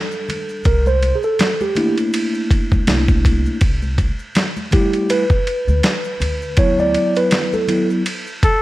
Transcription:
Already playing: tine electric piano G3 D4 A4
0.11 maracas
0.29 ride, high conga, low conga, maracas
0.49 maracas
0.64 upright bass C2, tine electric piano A#4, kick, ride, maracas
0.86 tine electric piano C5, high conga, maracas
1.02 ride, high conga, maracas
1.15 tine electric piano G#4
1.23 tine electric piano A4, maracas
1.39 snare, hi-hat pedal, ride, low conga, maracas
1.61 tine electric piano G4, high conga, maracas
1.75 tine electric piano A3 A#3 D4 E4, ride, low conga, maracas
1.98 ride, maracas
2.13 ride, maracas
2.34 maracas
2.51 kick, ride, maracas
2.72 upright bass D2, kick, high conga, maracas
2.87 upright bass C2, tine electric piano A3 A#3 D4 E4, snare, hi-hat pedal, ride, maracas
3.08 kick, maracas
3.25 kick, ride, high conga, low conga, maracas
3.46 maracas
3.61 upright bass C2, kick, ride, maracas
3.82 high conga, maracas
3.98 kick, ride, high conga, maracas
4.19 maracas
4.35 snare, hi-hat pedal, ride, low conga, maracas
4.57 high conga, maracas
4.71 tine electric piano G3 A3 E4 G4, kick, ride, low conga, maracas
4.93 ride, maracas
5.09 tine electric piano B4, ride, maracas
5.30 kick, maracas
5.47 ride, maracas
5.67 upright bass D2, high conga, maracas
5.83 snare, hi-hat pedal, ride, maracas
6.04 maracas
6.20 upright bass D2, ride, high conga, low conga, maracas
6.42 maracas
6.57 tine electric piano F#3 B3 E4 C#5, kick, ride, maracas
6.79 tine electric piano D5, high conga, maracas
6.94 ride, high conga, maracas
7.15 tine electric piano B4, ride, maracas
7.31 snare, hi-hat pedal, ride, low conga, maracas
7.53 tine electric piano A4, high conga, maracas
7.68 tine electric piano F#3 B3 E4, ride, low conga, maracas
7.90 maracas
8.06 ride, maracas
8.27 maracas
8.43 flugelhorn A4, kick, ride, maracas

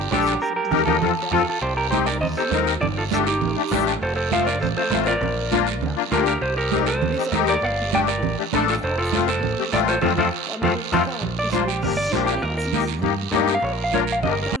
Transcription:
Already playing: clean electric guitar D4 G4
0.11 picked electric bass A#1, accordion D4 G4 A4, clean electric guitar D4 G4, high conga, short guiro
0.27 short guiro
0.42 clean electric guitar G4 A#4
0.56 clean electric guitar G4 A#4
0.71 picked electric bass D#2, accordion D#4 G4 A#4, low conga, long guiro
0.85 picked electric bass D#2, accordion D#4 G4 A#4, clean electric guitar F4 A4, low conga, long guiro
1.01 picked electric bass F2, accordion C4 F4 A4, low conga, long guiro
1.31 picked electric bass F2, accordion C4 F4 A4, clean electric guitar F4 A4, low conga, long guiro
1.49 clean electric guitar F4 A4
1.61 picked electric bass C2, clean electric guitar G4 C5, high conga, long guiro
1.77 clean electric guitar G4 A#4
1.90 accordion C4 D#4 G4, clean electric guitar G4 C5, high conga, short guiro
2.06 clean electric guitar A#4 D5, short guiro
2.21 picked electric bass D#2, clean electric guitar C5 D#5, high conga, low conga, long guiro
2.37 accordion C4 D#4 G4, clean electric guitar A4 C5
2.51 picked electric bass D#2, accordion C4 D#4 A#4, high conga, short guiro
2.67 short guiro
2.81 picked electric bass G1, clean electric guitar A4 D5, high conga, low conga, long guiro
2.98 clean electric guitar F4 A4
3.11 accordion A3 D4 G4, clean electric guitar D4 A4, high conga, short guiro
3.27 clean electric guitar D#4 G4, short guiro
3.41 picked electric bass A1, high conga, low conga, long guiro
3.56 accordion A3 D4 G4
3.71 picked electric bass A1, accordion A3 D4 G4, high conga, short guiro
3.87 short guiro
4.01 picked electric bass F1, clean electric guitar A4 C5, high conga, long guiro
4.16 clean electric guitar A4 C5
4.32 accordion A3 C4 F4, clean electric guitar C5 F5, high conga, short guiro
4.46 clean electric guitar A#4 D5, short guiro
4.61 picked electric bass A1, clean electric guitar A4 C5, high conga, low conga, long guiro
4.77 accordion A3 C4 F4, clean electric guitar A4 C5
4.90 picked electric bass A1, accordion A3 C4 F4, high conga, short guiro
5.06 clean electric guitar A#4 D5, short guiro
5.21 picked electric bass A#1, high conga, low conga, long guiro
5.51 accordion A#3 D4 F4, high conga, short guiro
5.67 short guiro
5.81 picked electric bass D2, high conga, low conga, long guiro
5.96 accordion A#3 D4 F4
6.11 picked electric bass D2, accordion A#3 D4 G4, clean electric guitar F4 A#4, high conga, short guiro
6.26 clean electric guitar G4 A#4, short guiro
6.41 picked electric bass C2, clean electric guitar G4 C5, high conga, long guiro
6.57 clean electric guitar G4 A#4
6.72 accordion C4 D#4 G4, high conga, short guiro
6.86 clean electric guitar A4 C5, short guiro
7.01 picked electric bass D#2, high conga, low conga, long guiro
7.18 accordion C4 D#4 G4
7.32 picked electric bass D#2, accordion C4 D#4 G4, high conga, short guiro
7.47 clean electric guitar A#4 D5, short guiro
7.62 picked electric bass G1, clean electric guitar D5 F5, high conga, long guiro
7.92 accordion A3 D4 G4, clean electric guitar D5 G5, high conga, short guiro
8.07 clean electric guitar A#4 D5, short guiro
8.22 picked electric bass A1, high conga, low conga, long guiro
8.38 accordion A3 D4 G4
8.53 picked electric bass A1, accordion A3 D4 A4, clean electric guitar D4 A4, high conga, short guiro
8.68 clean electric guitar F4 A4, short guiro
8.83 picked electric bass F1, clean electric guitar A4 C5, high conga, long guiro
8.98 clean electric guitar F4 A4
9.13 accordion A3 C4 F4, high conga, short guiro
9.28 clean electric guitar A4 C5, short guiro
9.42 picked electric bass A1, high conga, low conga, long guiro
9.59 accordion A3 C4 G4
9.72 picked electric bass A1, accordion A3 C4 F4, clean electric guitar A4 D5, high conga, short guiro
9.88 clean electric guitar A4 C5, short guiro
10.01 picked electric bass F2, accordion A3 C4 F4, clean electric guitar F4 A4 C5, low conga, long guiro
10.17 picked electric bass F2, accordion A3 C4 F4, clean electric guitar F4 A4 C5, low conga, long guiro
10.62 picked electric bass F2, accordion A3 C4 F4, clean electric guitar F4 A4 C5, low conga, long guiro
10.92 picked electric bass F2, accordion A3 C4 F4, clean electric guitar F4 A4 C5, low conga, long guiro
11.22 picked electric bass A#1, low conga, long guiro
11.39 clean electric guitar D5
11.53 accordion A#3 D4 F4, clean electric guitar C5, high conga, short guiro
11.68 clean electric guitar G4, short guiro
11.82 picked electric bass G1, accordion A#3 D4 G4, clean electric guitar A#4, low conga, long guiro
11.97 clean electric guitar D5
12.12 picked electric bass A#1, accordion A#3 D4 G4, clean electric guitar C5, high conga, short guiro
12.26 clean electric guitar G4, short guiro
12.42 picked electric bass D#2, clean electric guitar A#4, long guiro
12.57 clean electric guitar A#4
12.72 accordion A#3 D#4 G4, high conga, short guiro
12.87 short guiro
13.01 picked electric bass G2, accordion A#3 D#4 G4, low conga, long guiro
13.32 picked electric bass G2, accordion A#3 D#4 G4, high conga, short guiro
13.48 short guiro
13.55 clean electric guitar F5
13.62 picked electric bass A#1, clean electric guitar C#5, long guiro
13.73 clean electric guitar A#4
13.84 clean electric guitar F5
13.92 accordion D4 F4 A#4, clean electric guitar C#5, high conga, short guiro
14.04 clean electric guitar A#4, short guiro
14.12 clean electric guitar F5
14.22 picked electric bass G1, accordion D4 G4 A#4, clean electric guitar D#5, low conga, long guiro
14.32 clean electric guitar A#4
14.43 clean electric guitar A#4
14.52 accordion D4 G4, high conga

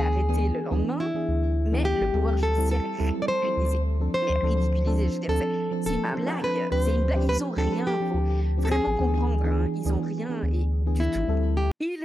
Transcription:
Already playing: sub bass D2, fm electric piano E3 B3 D4 G#4, nylon-string guitar G#4
0.28 fm electric piano E3 B3 D4 G#4
0.70 sub bass D2, fm electric piano E3 B3 D4 G#4
1.00 nylon-string guitar E4
1.14 fm electric piano E3 B3 D4 G#4
1.28 sub bass D2
1.71 fm electric piano E3 B3 D4 G#4
1.85 nylon-string guitar G4
2.00 sub bass G#1
2.13 sub bass D2, fm electric piano G3 C4 E4 A4
2.43 nylon-string guitar A4
2.57 fm electric piano G3 C4 E4 A4
2.71 nylon-string guitar A4
2.98 sub bass D2, fm electric piano G3 C4 E4 A4
3.22 nylon-string guitar D5
3.28 nylon-string guitar C5
3.43 fm electric piano G3 C4 E4 A4
3.57 sub bass D2
4.00 fm electric piano F3 C4 D4 A4
4.14 nylon-string guitar C5
4.29 sub bass D2
4.42 sub bass D2, fm electric piano F3 C4 D4 A4
4.86 fm electric piano F3 C4 D4 A4
5.28 sub bass D2, fm electric piano F3 C4 D4 A4, nylon-string guitar A4
5.71 fm electric piano F3 C4 D4 A4
5.86 sub bass D1, nylon-string guitar A4
6.13 fm electric piano F3 C4 D4 C5
6.42 fm electric piano F3 C4 D4 C5, nylon-string guitar B4
6.71 sub bass D2, fm electric piano F3 C4 D4 G4, nylon-string guitar B4
6.83 nylon-string guitar C5
7.14 fm electric piano F3 C4 D4 G4
7.29 nylon-string guitar B4
7.56 sub bass D2, fm electric piano F3 C4 D4 G4, nylon-string guitar A4
7.87 nylon-string guitar G4
8.00 fm electric piano F3 C4 D4 G4
8.14 sub bass D2
8.57 fm electric piano F3 C4 D4 G4
8.65 nylon-string guitar A4
8.72 nylon-string guitar G#4
8.86 sub bass A1
8.99 sub bass D2, fm electric piano E3 B3 D4 G#4
9.43 fm electric piano E3 B3 D4 G#4
9.85 sub bass D2, fm electric piano E3 B3 D4 G#4
10.29 fm electric piano E3 B3 D4 G#4
10.43 sub bass D2
10.86 fm electric piano E3 B3 D4 G#4
11.00 nylon-string guitar E4
11.15 sub bass G#1
11.28 sub bass D2, fm electric piano G3 C4 E4 A4
11.57 nylon-string guitar G4

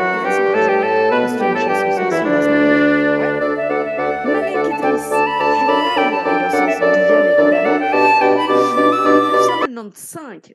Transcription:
Already playing: bassoon F#2, french horn F#3, clarinet F#4, oboe F#4, flute F#5
0.24 bassoon G2, french horn G3, clarinet G4, oboe G4, flute G5
0.53 bassoon A2, french horn A3, clarinet A4, oboe A4, flute A5
0.68 bassoon G2, french horn G3, clarinet G4, oboe G4, flute G5
0.83 bassoon A2, french horn A3, clarinet A4, oboe A4, flute A5
1.11 bassoon B2, french horn B3, oboe B4, clarinet B4, flute B5
1.40 bassoon G2, french horn G3, oboe G4, clarinet G4, flute G5
1.54 bassoon A2, french horn A3, clarinet A4, oboe A4, flute A5
1.68 bassoon G2, french horn G3, clarinet G4, oboe G4, flute G5
1.97 bassoon F#2, french horn F#3, clarinet F#4, oboe F#4, flute F#5
2.11 bassoon E2, french horn E3, oboe E4, clarinet E4, flute E5
2.25 bassoon D2, french horn D3, oboe D4, clarinet D4, flute D5
3.40 bassoon D2, french horn D4, clarinet A4, oboe D5, flute D5
3.57 flute E5
3.69 bassoon D2, french horn D4, clarinet A4, oboe D5, flute F#5
3.84 flute E5
3.97 bassoon D2, french horn D4, clarinet A4, oboe D5, flute F#5
4.25 bassoon D2, french horn D4, clarinet A4, oboe D5, flute D5
4.41 flute E5
4.54 bassoon D2, french horn D4, clarinet A4, oboe D5, flute F#5
4.71 flute A5
4.82 bassoon D2, french horn D4, clarinet A4, oboe D5, flute G5
5.11 bassoon D2, french horn D4, clarinet A4, oboe D5, flute A5
5.27 flute B5
5.39 bassoon D2, french horn D4, clarinet A4, oboe D5, flute A5
5.68 bassoon F#2, french horn D4, clarinet A4, oboe D5, flute B5
5.96 bassoon F#2, french horn D4, clarinet A4, oboe D5, flute G5
6.12 flute A5
6.25 bassoon F#2, french horn D4, clarinet A4, oboe D5, flute G5
6.53 bassoon F#2, french horn D4, clarinet A4, oboe D5, flute F#5
6.67 flute E5
6.81 bassoon F#2, french horn D4, clarinet A4, flute D5, oboe D5
7.09 bassoon F#2, french horn D4, clarinet A4, oboe D5
7.37 bassoon F#2, french horn D4, clarinet A4, oboe D5
7.52 flute E5
7.64 bassoon F#2, french horn D4, clarinet A4, oboe D5, flute F#5
7.80 flute G5
7.93 bassoon B2, french horn D4, clarinet G4, oboe D5, flute A5
8.20 bassoon B2, french horn D4, clarinet G4, oboe D5, flute G5
8.36 flute B5
8.48 bassoon B2, french horn D4, clarinet G4, oboe D5, flute D6
8.76 bassoon B2, french horn D4, clarinet G4, oboe D5
8.92 flute E6
9.04 bassoon B2, french horn D4, clarinet G4, oboe D5, flute D6
9.32 bassoon B2, french horn D4, clarinet G4, oboe D5
9.49 flute B5
9.61 bassoon B2, french horn D4, clarinet G4, oboe D5, flute E6

